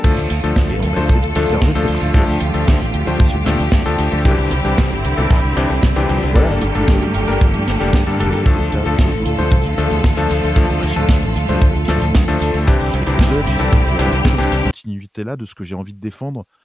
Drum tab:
CC |x---------------|----------------|----------------|----------------|
HH |xxxxxxxxxxxxxxxx|xxxxxxxxxxxxxxxx|xxxxxxxxxxxxxxxx|xxxxxxxxxxxxxxxx|
SD |----o-------o---|----o-----o-o---|----o-------o---|----o-----o-o---|
BD |o---o---o---o---|o---o---o---o---|o---o---o---o---|o---o---o---o---|

CC |----------------|----------------|----------------|
HH |xxxxxxxxxxxxxxxx|xxxxxxxxxxxxxxxx|xxxxxxxxxxxxxxxx|
SD |----o-------o---|----o-----o-o---|----o-------o---|
BD |o---o---o---o---|o---o---o---o---|o---o---o---o---|